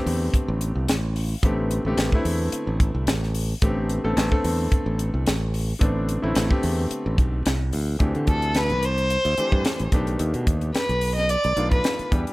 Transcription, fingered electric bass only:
0.06 E2
0.33 muted fingered electric bass stroke
0.48 A1
0.75 C2
0.88 A1
1.43 A1
1.85 A1
1.97 A1
2.25 E2
2.53 muted fingered electric bass stroke
2.67 A1
2.95 C2
3.07 A1
3.62 A1
4.04 A1
4.17 A1
4.44 E2
4.72 muted fingered electric bass stroke
4.86 A1
5.14 C2
5.27 A1
5.81 A1
6.23 A1
6.36 A1
6.64 E2
6.91 muted fingered electric bass stroke
7.06 A1
7.18 B1
7.46 C2
7.73 D2
8.00 D2
8.16 D3
8.27 D2
8.70 C2
9.25 D2
9.38 muted fingered electric bass stroke
9.52 G2
9.65 muted fingered electric bass stroke
9.80 A1
9.92 B1
10.20 D#2
10.34 B2
10.47 D#2
10.75 muted fingered electric bass stroke
10.89 B1
11.45 B1
11.57 B1
11.99 muted fingered electric bass stroke
12.12 E2

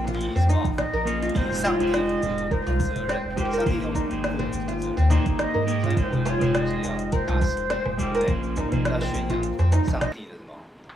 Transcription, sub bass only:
Already playing: A#1
0.36 F2
0.65 A#1
0.93 A#1
1.35 F1
1.80 F1
2.23 F1
2.67 C2
2.95 F1
3.24 F1
3.66 G#1
4.11 G#1
4.53 G#1
4.97 D#2
5.26 G#1
5.55 G#2
5.97 F1
6.41 F1
6.84 F1
7.28 C2
7.57 F1
7.85 F1
8.28 A#1
8.73 A#1
9.14 A#1
9.59 F2
9.88 A#1

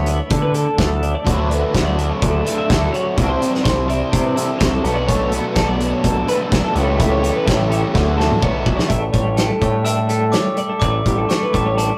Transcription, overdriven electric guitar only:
1.25 D3 F#3 A3 D4
1.50 F#3 A3 D4
1.72 D3 F#3 A3 D4
1.96 F#3 A3 D4
2.45 F#3 A3 D4
2.69 D3 F#3 A3 D4
3.16 C3 G3 C4 E4
3.40 G3 C4 E4
3.64 C3 G3 C4 E4
3.88 G3 C4 E4
4.36 G3 C4 E4
4.59 C3 G3 C4 E4
4.84 B2 F#3 B3 D4
5.08 B2 F#3 B3 D4
5.32 F#3 B3 D4
5.56 B2 F#3 B3 D4
5.79 F#3 B3 D4
6.27 F#3 B3 D4
6.50 B2 F#3 B3 D4
6.73 C#3 E3 A3 E4 G4
6.98 C#3 E3 A3 E4 G4
7.22 A3 E4 G4
7.46 C#3 E3 A3 E4 G4
7.70 A3 E4 G4
7.93 D3 F#3 A3 D4 F#4
8.17 A3 D4 F#4
8.40 F#3 A3 D4 F#4

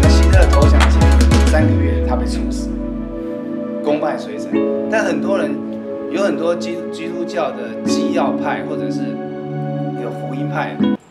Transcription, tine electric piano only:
1.58 A3 B3 D4 E4 B4
4.52 A3 C#4 E4 G#4
4.56 C#5
7.85 A3 C#4 D4 F#4
7.89 C#5
10.80 G#3 B3 C#4 E4 B4

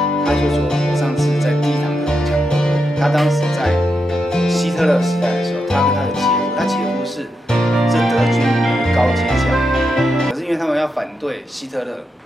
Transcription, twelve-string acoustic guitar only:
Already playing: G2 D3 G3 B3 D4 B4
0.25 D3 F3 D4 F4 A4
0.49 D4 F4 A4
0.70 D3 F3 D4 F4 A4
0.94 D4 F4 A4
1.17 F3 D4 F4 A4
1.39 D4 F4 A4
1.62 D3 F3 D4 F4 A4
2.06 D3 F3 A#3 D4 A#4
2.28 A#3 D4 A#4
2.50 D3 F3 A#3 D4 A#4
2.73 A#3 D4 A#4
2.96 F3 A#3 D4 A#4
3.19 A#3 D4 A#4
3.41 D3 F3 A#3 D4 A#4
3.64 F3 C4 F4 A4
4.09 C4 F4 A4
4.31 F3 C4 F4 A4
4.54 C4 F4 A4
4.76 F3 C4 F4 A4
5.00 C4 F4 A4
5.22 F3 C4 F4 A4
5.70 G2 D3 G3 B3 D4 B4
5.90 G3 B3 D4 B4
6.14 G2 D3 G3 B3 D4 B4
6.37 G3 B3 D4 B4
6.60 G3 B3 D4 B4
6.82 G3 B3 D4 B4
7.49 A#2 D3 F3 A#3 D4 A#4
7.94 F3 A#3 D4 A#4
8.17 F3 A#3 D4 A#4
8.40 A#2 D3 F3 A#3 D4 A#4
8.84 F3 A#3 D4 A#4
9.06 F3 A#3 D4 A#4
9.28 C3 G3 D4 E4 G4
9.73 G3 D4 E4 G4
9.97 D4 E4 G4
10.19 C3 G3 D4 E4 G4

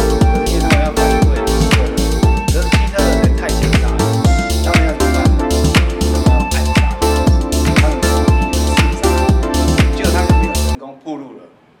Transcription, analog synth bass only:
Already playing: A1
0.46 A1
0.97 A1
1.47 A1
1.98 A1
2.48 A1
2.99 A1
3.49 A1
3.99 A2
4.50 D2
5.00 D2
5.51 D2
6.01 D2
6.51 D2
7.02 D2
7.52 D2
8.03 D2
8.53 D2
9.04 D2
9.54 D2
10.04 D2
10.55 D2

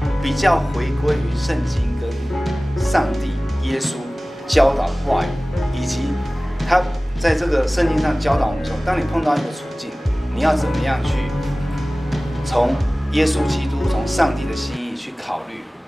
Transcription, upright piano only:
0.02 D3
0.06 C#4 B4
2.30 F#3 C#4
2.35 G#4
2.76 F#3
2.80 C#4
2.85 C#5
5.07 F3 D#4
5.11 G#4
5.53 F3
5.57 D#4
5.62 G#4
7.82 D#3 B3
7.87 G#4
8.29 D#3
8.33 B3
8.38 C#5
10.58 D3 C#4
10.63 B4
11.05 D3
11.10 C#4
11.14 B4
13.34 F#3 C#4
13.39 G#4
13.80 F#3
13.85 C#4
13.89 C#5

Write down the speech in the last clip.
比较回归于圣经跟上帝、耶稣教导的话语，以及他在这个圣经上教导我们说，当你碰到一个处境，你要怎么样去从耶稣基督、从上帝的心意去考虑，